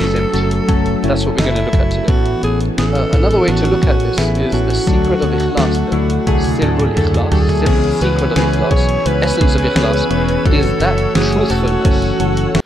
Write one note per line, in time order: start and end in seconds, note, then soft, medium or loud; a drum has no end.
0.00 0.24 F#1 medium
0.00 0.33 F#3 medium
0.00 0.33 A3 medium
0.00 0.68 A3 medium
0.00 0.34 C#4 medium
0.00 1.03 C#4 medium
0.00 1.04 E4 medium
0.00 0.34 A4 medium
0.00 1.12 A4 loud
0.00 2.10 B4 medium
0.16 closed hi-hat soft
0.33 0.59 F#1 medium
0.33 0.63 F#3 medium
0.33 1.72 F#3 medium
0.33 0.63 A3 medium
0.33 0.64 C#4 medium
0.33 0.64 A4 medium
0.33 closed hi-hat medium
0.51 closed hi-hat medium
0.68 0.94 F#1 medium
0.68 0.98 F#3 loud
0.68 0.98 A3 loud
0.68 1.38 A3 medium
0.68 0.98 C#4 loud
0.68 0.99 A4 loud
0.68 kick medium
0.68 closed hi-hat medium
0.86 closed hi-hat soft
1.03 1.29 F#1 medium
1.03 1.33 F#3 medium
1.03 1.33 A3 medium
1.03 2.81 C#4 medium
1.03 1.34 C#4 medium
1.03 1.34 E4 medium
1.03 closed hi-hat medium
1.21 closed hi-hat soft
1.38 1.63 F#1 loud
1.38 1.68 F#3 medium
1.38 1.68 A3 medium
1.38 2.77 A3 medium
1.38 1.68 C#4 medium
1.38 2.05 E4 medium
1.38 1.69 A4 medium
1.38 snare loud
1.38 closed hi-hat medium
1.56 closed hi-hat soft
1.73 1.98 F#1 medium
1.73 2.03 F#3 medium
1.73 2.08 F#3 medium
1.73 2.03 A3 medium
1.73 2.03 C#4 medium
1.73 2.03 A4 medium
1.73 kick medium
1.73 closed hi-hat medium
1.91 closed hi-hat soft
2.07 2.33 A1 medium
2.07 2.38 E3 medium
2.07 2.42 E3 medium
2.07 2.38 B3 medium
2.07 2.38 C#4 medium
2.07 2.41 F#4 medium
2.07 2.38 A4 medium
2.07 kick loud
2.07 closed hi-hat medium
2.26 closed hi-hat soft
2.42 2.68 A1 medium
2.42 2.73 E3 medium
2.42 3.12 E3 medium
2.42 2.73 B3 medium
2.42 2.73 C#4 medium
2.42 2.60 G#4 medium
2.42 2.73 A4 medium
2.42 closed hi-hat medium
2.61 closed hi-hat medium
2.78 3.03 A1 loud
2.78 3.08 E3 medium
2.78 3.47 B3 medium
2.78 3.08 B3 medium
2.78 3.08 C#4 medium
2.78 3.08 G#4 medium
2.78 3.44 A4 medium
2.78 snare medium
2.78 closed hi-hat medium
2.95 closed hi-hat soft
3.13 3.38 A1 medium
3.13 3.43 E3 medium
3.13 4.52 E3 medium
3.13 3.43 B3 medium
3.13 3.43 C#4 medium
3.13 3.43 A4 medium
3.13 kick medium
3.13 closed hi-hat medium
3.31 closed hi-hat medium
3.47 3.73 A1 medium
3.47 3.77 E3 medium
3.47 3.77 B3 medium
3.47 4.16 B3 medium
3.47 3.78 C#4 medium
3.47 4.20 F#4 medium
3.47 3.78 A4 loud
3.47 closed hi-hat medium
3.65 closed hi-hat soft
3.82 4.08 A1 medium
3.82 4.12 E3 medium
3.82 4.13 B3 medium
3.82 4.94 C#4 medium
3.82 4.13 C#4 medium
3.82 4.13 A4 medium
3.82 kick medium
3.82 closed hi-hat medium
4.00 closed hi-hat soft
4.17 4.43 A1 loud
4.17 4.47 E3 medium
4.17 4.47 B3 medium
4.17 4.94 B3 medium
4.17 4.48 C#4 medium
4.17 4.53 E4 medium
4.17 4.48 G#4 medium
4.17 snare loud
4.17 closed hi-hat medium
4.35 closed hi-hat medium
4.52 4.78 A1 medium
4.52 4.82 E3 medium
4.52 4.87 E3 medium
4.52 4.82 B3 medium
4.52 4.82 C#4 medium
4.52 6.93 F#4 medium
4.52 4.83 A4 medium
4.52 closed hi-hat medium
4.70 closed hi-hat soft
4.87 5.13 D2 loud
4.87 5.17 F#3 medium
4.87 5.22 F#3 medium
4.87 5.17 A3 medium
4.87 5.17 D4 medium
4.87 5.17 A4 loud
4.87 kick loud
4.87 closed hi-hat medium
5.05 closed hi-hat soft
5.22 5.47 D2 medium
5.22 5.52 F#3 medium
5.22 5.91 F#3 medium
5.22 5.52 A3 medium
5.22 5.52 D4 medium
5.22 5.52 A4 medium
5.22 closed hi-hat medium
5.40 closed hi-hat medium
5.56 5.82 D2 medium
5.56 5.87 F#3 medium
5.56 5.87 A3 medium
5.56 6.26 A3 medium
5.56 5.87 D4 medium
5.56 5.87 A4 medium
5.56 snare medium
5.56 closed hi-hat medium
5.75 closed hi-hat medium
5.92 6.17 D2 medium
5.92 6.22 F#3 medium
5.92 7.31 F#3 medium
5.92 6.22 A3 medium
5.92 6.22 D4 medium
5.92 6.22 E4 medium
5.92 closed hi-hat medium
6.10 closed hi-hat medium
6.27 6.52 D2 loud
6.27 6.57 F#3 loud
6.27 6.57 A3 loud
6.27 6.96 A3 medium
6.27 6.57 D4 loud
6.27 6.57 G#4 loud
6.27 kick medium
6.27 closed hi-hat medium
6.27 high tom soft
6.44 closed hi-hat soft
6.44 high tom soft
6.61 6.87 D2 medium
6.61 6.91 F#3 medium
6.61 6.92 A3 medium
6.61 7.73 D4 medium
6.61 6.92 D4 medium
6.61 6.92 A4 medium
6.61 closed hi-hat medium
6.61 mid tom medium
6.79 closed hi-hat soft
6.79 mid tom medium
6.96 7.22 D2 loud
6.96 7.26 F#3 medium
6.96 7.26 A3 medium
6.96 7.74 A3 medium
6.96 7.27 D4 medium
6.96 7.27 A4 medium
6.96 closed hi-hat medium
6.96 mid tom medium
7.14 closed hi-hat medium
7.14 mid tom medium
7.31 7.57 D2 medium
7.31 7.61 F#3 medium
7.31 7.67 F#3 medium
7.31 7.61 A3 medium
7.31 7.62 D4 medium
7.31 7.97 G#4 medium
7.31 7.62 A4 medium
7.31 closed hi-hat medium
7.31 floor tom medium
7.49 closed hi-hat soft
7.49 floor tom medium
7.66 7.92 C#2 medium
7.66 7.96 E3 medium
7.66 10.45 E3 medium
7.66 7.96 B3 medium
7.66 7.97 C#4 medium
7.66 7.97 G#4 loud
7.66 8.70 G#4 medium
7.66 12.60 C#5 medium
7.66 10.43 G#5 medium
7.66 10.43 B5 medium
7.66 12.60 E6 medium
7.66 kick loud
7.66 closed hi-hat medium
7.66 crash medium
7.66 cowbell medium
7.84 closed hi-hat soft
8.01 8.26 C#2 medium
8.01 8.31 E3 medium
8.01 8.31 B3 medium
8.01 10.53 B3 medium
8.01 8.31 C#4 medium
8.01 8.32 F#4 medium
8.01 8.73 B4 medium
8.01 closed hi-hat medium
8.19 closed hi-hat medium
8.36 8.61 C#2 medium
8.36 8.66 E3 medium
8.36 8.66 B3 medium
8.36 9.06 C#4 medium
8.36 8.66 C#4 medium
8.36 8.66 G#4 loud
8.36 snare loud
8.36 closed hi-hat medium
8.36 cowbell medium
8.53 closed hi-hat medium
8.71 8.96 B1 medium
8.71 9.01 E3 medium
8.71 9.01 B3 medium
8.71 9.01 C#4 medium
8.71 9.40 G#4 medium
8.71 9.01 G#4 medium
8.71 9.08 C#5 medium
8.71 kick medium
8.71 closed hi-hat medium
8.71 cowbell medium
8.89 closed hi-hat medium
9.05 9.31 C#2 loud
9.05 9.36 E3 medium
9.05 9.36 B3 medium
9.05 9.36 C#4 medium
9.05 9.76 C#4 medium
9.05 9.36 B4 medium
9.05 10.46 B4 loud
9.05 closed hi-hat loud
9.05 cowbell medium
9.23 closed hi-hat soft
9.40 9.66 C#2 medium
9.40 9.70 E3 medium
9.40 9.71 B3 medium
9.40 9.71 C#4 medium
9.40 10.09 G#4 medium
9.40 9.71 G#4 medium
9.40 kick medium
9.40 closed hi-hat medium
9.58 closed hi-hat soft
9.75 10.01 C#2 medium
9.75 10.05 E3 medium
9.75 10.05 B3 medium
9.75 10.06 C#4 medium
9.75 11.15 C#4 medium
9.75 10.06 G#4 loud
9.75 snare loud
9.75 closed hi-hat medium
9.75 cowbell medium
9.93 closed hi-hat medium
10.10 10.36 E1 medium
10.10 10.40 E3 medium
10.10 10.40 B3 medium
10.10 10.41 C#4 medium
10.10 10.45 G#4 medium
10.10 10.41 B4 medium
10.10 closed hi-hat medium
10.29 closed hi-hat soft
10.45 10.71 F#1 medium
10.45 10.75 E3 medium
10.45 12.60 E3 medium
10.45 10.75 A3 medium
10.45 10.76 C#4 medium
10.45 10.76 F#4 loud
10.45 11.50 A4 medium
10.45 11.12 A4 medium
10.45 12.60 F#5 medium
10.45 kick loud
10.45 closed hi-hat medium
10.45 cowbell medium
10.63 closed hi-hat soft
10.80 11.05 F#1 loud
10.80 11.10 E3 medium
10.80 11.10 A3 medium
10.80 12.60 A3 medium
10.80 11.10 C#4 medium
10.80 11.11 F#4 medium
10.80 closed hi-hat medium
10.98 closed hi-hat medium
11.15 11.40 F#1 medium
11.15 11.45 E3 medium
11.15 11.45 A3 medium
11.15 11.84 C#4 medium
11.15 11.45 C#4 medium
11.15 11.46 F#4 loud
11.15 11.52 G#4 medium
11.15 snare medium
11.15 closed hi-hat medium
11.15 cowbell medium
11.32 closed hi-hat soft
11.50 11.75 E1 medium
11.50 11.80 E3 medium
11.50 11.80 A3 medium
11.50 11.80 C#4 medium
11.50 12.60 F#4 medium
11.50 11.80 F#4 medium
11.50 12.19 A4 medium
11.50 closed hi-hat medium
11.50 cowbell medium
11.68 closed hi-hat medium
11.84 12.10 F#1 loud
11.84 12.14 E3 medium
11.84 12.15 A3 medium
11.84 12.54 C#4 medium
11.84 12.15 C#4 medium
11.84 12.15 A4 medium
11.84 kick medium
11.84 closed hi-hat loud
11.84 cowbell medium
12.02 closed hi-hat soft
12.19 12.45 F#1 medium
12.19 12.50 E3 medium
12.19 12.50 A3 medium
12.19 12.50 C#4 medium
12.19 12.50 F#4 medium
12.19 12.60 A4 medium
12.19 closed hi-hat medium
12.37 closed hi-hat medium
12.54 12.60 F#1 loud
12.54 12.60 E3 loud
12.54 12.60 A3 loud
12.54 12.60 C#4 medium
12.54 12.60 C#4 loud
12.54 12.60 F#4 loud
12.54 snare loud
12.54 closed hi-hat medium
12.54 cowbell medium